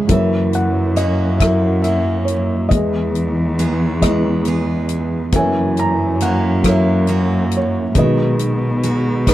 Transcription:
Already playing: G#3 C#4 E4 G#4 C#5
0.07 F#1 F#2 E3 F#3 E4 A#4 E5, kick, closed hi-hat
0.13 A#4 C#5
0.53 F#5, closed hi-hat
0.96 A#3 C#4 F#4 D#5, closed hi-hat
1.38 F#3 A#3 E4 A#4 E5, kick, cross-stick, closed hi-hat
1.82 A#3 C#4 F#4 E5, closed hi-hat
2.25 C#5, closed hi-hat
2.68 E2 E3 G#3 E4 D#5, kick, closed hi-hat
2.75 G#4 B4
3.15 closed hi-hat
3.59 B3 G#4, closed hi-hat
4.01 G#3 B3 E4 D#5, kick, cross-stick, closed hi-hat
4.45 B3 G#4, closed hi-hat
4.89 closed hi-hat
5.32 F#1 F#2 E3 F#3 E4 A#4 G#5, kick, closed hi-hat
5.36 C#5 E5
5.77 A#5, closed hi-hat
6.20 A#3 C#4 F#4 F#5, closed hi-hat
6.63 F#3 A#3 E4 A#4, kick, cross-stick, closed hi-hat
6.68 C#5 E5
7.07 A#3 C#4 F#4, closed hi-hat
7.51 closed hi-hat
7.57 C#5
7.94 B1 B2 D#3 G#3 D#4 F#4 B4, kick, closed hi-hat
7.98 G#4 D#5
8.39 closed hi-hat
8.83 G#3 D#4 F#4, closed hi-hat
9.26 G#3 D#4 B4, kick, cross-stick, closed hi-hat

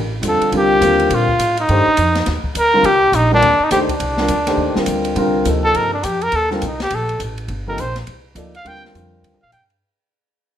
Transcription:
Already playing: A1
0.22 E2 D3 G3 C4 F4 A4, hi-hat pedal, ride
0.28 A4
0.41 muted upright bass stroke, ride
0.52 C2 D3 G3 C4 F4 A#4, ride
0.57 G4
0.81 D#2 D3 G3 C4 F4 A#4, hi-hat pedal, ride
1.00 ride
1.10 A#2, ride
1.14 F4
1.28 kick
1.39 A2, hi-hat pedal, ride
1.57 D#4, ride
1.69 G2 D#3 A3 D4 G4 C5, ride
1.87 muted upright bass stroke
1.97 F2, hi-hat pedal, ride
2.15 snare, ride
2.26 D#2, snare, ride
2.44 muted upright bass stroke, kick
2.55 D2 A#4, hi-hat pedal, ride
2.74 D3 G3 C4 F4 A#4
2.83 C2 G4, ride
3.12 A#1 D#4, hi-hat pedal, ride
3.31 D3 G3 C4 D4 F4 A#4
3.41 D#2, ride
3.59 muted upright bass stroke
3.64 D#4
3.71 D2 D#3 A3 D4 G4 C5, snare, hi-hat pedal, ride
3.89 D4, kick, ride
4.00 C2, ride
4.17 D3 G3 C4 F4 A#4, snare
4.28 D2, hi-hat pedal, ride
4.47 D#3 A3 D4 G4 C5, snare, ride
4.57 D#2
4.75 D3 G3 C4 F4 A#4, muted upright bass stroke, snare
4.86 D2, hi-hat pedal, ride
5.05 ride
5.16 C2 D3 G3 C4 F4 A#4, ride
5.45 D2 C3 F3 A#3 D#4 A4, hi-hat pedal, ride
5.64 A4
5.74 G2 A#4, ride
5.93 D4
6.03 F2 G4, hi-hat pedal, ride
6.21 A#4, ride
6.32 D#2 A4, ride
6.51 D3 G3 C4 F4 A#4, snare
6.62 C2 D#4, hi-hat pedal, ride
6.80 G4, snare, ride
6.90 A#1, ride
6.95 A4
7.09 ride
7.20 A1, hi-hat pedal, ride
7.38 ride
7.48 G1, ride
7.67 C3 F3 A#3 D#4 A4 A#4
7.78 A#1 C5, hi-hat pedal, ride
7.96 snare, ride
8.07 C2, ride
8.35 D2 F3 A#3 D#4 A4 D5, hi-hat pedal, ride
8.55 F5, ride
8.64 D#2 D3 G3 C4 F4 A#4 G5, ride
8.75 snare
8.85 snare
8.93 F2 D3 G3 C4 F4 A#4, hi-hat pedal, ride
9.22 D#2, ride
9.33 C2
9.42 A#1 F5
9.52 G2 G5, hi-hat pedal, ride
9.70 ride

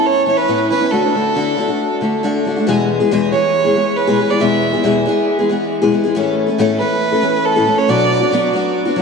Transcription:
Already playing: B3 C#4 E4
0.06 C#5
0.26 E3 B3 C#4 E4 C#5
0.37 B4
0.48 A2 E3 B3 C#4 E4
0.70 E3 B3 C#4 E4 B4
0.80 B3 C#4 E4
0.91 D3 A3 D4 F#4 A4
1.02 A3 D4 F#4
1.14 D3 A3 D4 F#4
1.35 D3 A3 D4 F#4
1.57 D3 A3 D4 F#4
1.68 A3 D4 F#4
2.01 D3 A3 D4 F#4
2.23 D3 A3 D4 F#4
2.45 D3 A3 D4 F#4
2.56 A3 D4 F#4
2.67 E2 B2 E3 G#3 B3 G#4
3.00 E3 G#3 B3 G#4
3.11 E2 B2 E3 G#3 B3 G#4
3.32 E3 G#3 B3 G#4 C#5
3.65 E3 G#3 B3 G#4
3.75 E3 G#3 B3 G#4
3.96 B4
4.07 E2 B2 E3 G#3 B3 G#4
4.19 E3 G#3 B3 G#4
4.30 E3 G#3 B3 G#4 D5
4.40 E2 B2 E3 G#3 B3 G#4 E5
4.73 E3 G#3 B3 G#4
4.83 E2 B2 E3 G#3 B3 G#4
5.06 E3 G#3 B3 G#4
5.39 E3 G#3 B3 G#4
5.49 E3 G#3 B3 G#4
5.82 E2 B2 E3 G#3 B3 G#4
5.92 E3 G#3 B3 G#4
6.04 E3 G#3 B3 G#4
6.15 A2 E3 A3 C#4 A4
6.47 A3 C#4 A4
6.58 A2 E3 A3 C#4 A4
6.79 E3 A3 C#4 A4 B4
7.12 A3 C#4 A4
7.22 E3 A3 C#4 A4
7.45 A4
7.56 A2 E3 A3 C#4 A4
7.66 E3 A3 C#4 A4
7.77 A3 C#4 A4 C#5
7.88 B2 F#3 B3 D4 F#4 D5
8.20 B3 D4 F#4
8.32 B2 F#3 B3 D4 F#4
8.53 F#3 B3 D4 F#4
8.85 B3 D4 F#4
8.96 F#3 B3 D4

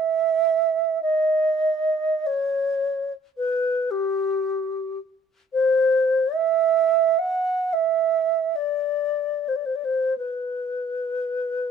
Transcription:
Already playing: E5
1.02 D#5
2.26 C#5
3.37 B4
3.90 G4
5.53 C5
6.34 E5
7.18 F#5
7.73 E5
8.55 D5
9.48 C5
9.55 D5
9.65 C5
9.75 D5
9.84 C5
10.17 B4

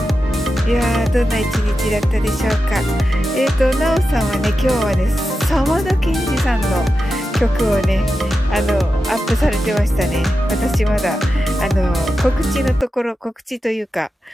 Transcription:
Already playing: F3 F4 D#5
0.09 C2 D#3 A3 C4 D#4 F4 A4 C5, kick, shaker
0.22 D#4 F4 A4 C5
0.34 D#4 D#5, open hi-hat, shaker
0.46 C2 C4 D#4 F4 A4 C5, high woodblock, shaker
0.58 F4 D5, kick, clap, shaker
0.70 D#4 D#5
0.82 C2 C4 D#4 F4 A4 C5, clap, open hi-hat, shaker
0.95 D#4 F4 A4 C5, high woodblock, shaker
1.06 D#4 D#5, kick, shaker
1.19 G1 C4 D#4 F4 A4 C5
1.30 D#4 F4 G4 A4 D#5 G5, open hi-hat, shaker
1.43 C5 C6, shaker
1.55 C2 D#4 F4 A4 D5, kick, clap, shaker
1.67 C4 C5, clap
1.79 G1 D#4 F4 A4 C5 C6, open hi-hat, shaker
1.92 shaker
2.03 C2 G3 A#3 C4 D#4 G4 A#4 C5, kick, shaker
2.15 C4 D#4 G4 A#4
2.27 D#4 D#5, open hi-hat, shaker
2.40 C2 C4 D#4 G4 A#4 C5, shaker
2.51 D#5, kick, clap, shaker
2.64 D#4 D#5
2.75 A#1 C4 D#4 G4 A#4 C5 F5, open hi-hat, shaker
2.88 C4 D#4 G4 A#4, shaker
3.00 C4 D#4 D#5, kick, shaker
3.12 G1 C4 D#4 G4 A#4 C5, high woodblock
3.24 C4 D#4 G4 D5, open hi-hat, shaker
3.36 D#4 D#5, shaker
3.48 G1 C4 D#4 G4 C5 D#5, kick, clap, shaker
3.72 G1 C4 D#4 G4 A#4 D#5, open hi-hat, high woodblock, shaker
3.85 C4 C5, shaker
3.96 C2 D3 D#3 D4 D#4 G4 A#4 G5, kick, shaker
4.09 D4 D#4 G4 A#4 D#5
4.21 C4 C5 D#5, open hi-hat, shaker
4.33 C2 D4 D#4 G4 A#4, high woodblock, shaker
4.45 D4 D#4 G4 C5 D#5, kick, clap, shaker
4.57 C4 C5
4.69 C2 D4 D#4 G4 A#4, open hi-hat, shaker
4.82 D4 D#4 G4 A#4 D#5, high woodblock, shaker
4.93 C4 D4 D#4 A#4 C5, kick, shaker
5.06 G1 D4 D#4 G4 A#4
5.17 D4 D#4 G4 D5 D#5, open hi-hat, shaker
5.30 C4 C5, shaker
5.42 C2 D4 D#4 G4 C5, kick, clap, shaker
5.54 D#4 D#5, clap
5.66 C2 C4 D4 D#4 G4 A#4 C5, open hi-hat, shaker
5.79 shaker
5.90 C2 D3 F3 A3 D4 F4 A4 A#4 D5, kick, shaker
6.03 C4 D4 F4 A4 A#4 C5
6.14 G5, open hi-hat, shaker
6.27 C2 D4 F4 A4 A#4 D5, shaker
6.38 C4 C5 A5, kick, clap, shaker
6.63 A#1 D4 F4 A4 A#4 D5 G5, open hi-hat, shaker
6.75 C4 D4 F4 A4 A#4 C5, shaker
6.87 kick, shaker
6.99 G1 D4 F4 A4 A#4 D5, high woodblock
7.11 C4 D4 F4 A4 A#4 C5 F5, open hi-hat, shaker
7.24 shaker
7.35 G1 D4 F4 A4 A#4 D5, kick, clap, shaker
7.48 C4 C5
7.59 G1 D4 F4 A4 A#4 D#5, open hi-hat, high woodblock, shaker
7.72 D4 D5, shaker
7.84 C2 D#3 F3 C4 D#4 F4 A4 C5, kick, shaker
7.96 D#4 F4 A4 C5
8.08 D#4 D#5, open hi-hat, shaker
8.20 C2 C4 D#4 F4 A4 C5, high woodblock, shaker
8.32 D#4, kick, clap, shaker
8.45 D#4 D#5
8.56 C2 C4 D#4 F4 A4 C5, clap, open hi-hat, shaker
8.69 D#4 F4 A4 C5, high woodblock, shaker
8.80 D#4 F4 D#5, kick, shaker
8.93 C2 C4 D#4 F4 A4 C5
9.05 D#4 F4 A4 C5 D#5 C6, open hi-hat, shaker
9.17 C5 C6, shaker
9.29 C2 D#4 F4 A4 D5, kick, clap, shaker
9.41 G4 G5, clap
9.53 G1 C4 D#4 F4 A4 C5, snare, open hi-hat, shaker
9.66 snare, shaker
9.77 C2 D#3 G3 A#3 C4 D#4 G4 A#4 C5, kick, shaker
9.90 C4 D#4 G4 A#4
10.01 D#4 D#5, open hi-hat, shaker
10.14 C2 C4 D#4 G4 A#4 C5, shaker
10.25 D#5, kick, clap, low conga, shaker
10.38 D#4 D#5
10.50 A#1 C4 D#4 G4 A#4 C5 F5, open hi-hat, low conga, shaker
10.62 C4 D#4 G4 A#4, low conga, shaker
10.74 C4 D#4 G4 A#4 D#5, kick, shaker
10.86 G1 C4 D#4 G4 A#4 C5, high woodblock
10.98 C4 D#4 G4 D5, open hi-hat, shaker
11.11 D#4 D#5, shaker
11.22 G1 C4 D#4 G4 C5 D#5, kick, clap, shaker
11.35 high conga
11.46 G1 C4 D#4 G4 A#4 D#5, open hi-hat, high woodblock, shaker
11.59 C4 C5, shaker
11.71 C2 D3 A#3 D4 D#4 G4 A#4 G5, kick, shaker
11.83 D4 D#4 G4 A#4 D#5, high conga
11.95 C4 C5 D#5, open hi-hat, shaker
12.07 C2 D4 D#4 G4 A#4, high woodblock, shaker
12.19 D4 D#4 G4 C5 D#5, kick, clap, shaker
12.32 C4 C5
12.43 C2 D4 D#4 G4 A#4, open hi-hat, low conga, shaker
12.56 D4 D#4 G4 A#4 D#5, high conga, low conga, high woodblock, shaker
12.67 C4 D4 D#4 G4 A#4 C5, kick, shaker

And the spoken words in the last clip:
いやー、どんな一日だったでしょうか。えっ、ー、と、なおさんはね、今日はね、沢田健二さんの曲をね、あの、アップされてましたね。私まだ、あの、告知のところ、告知というか、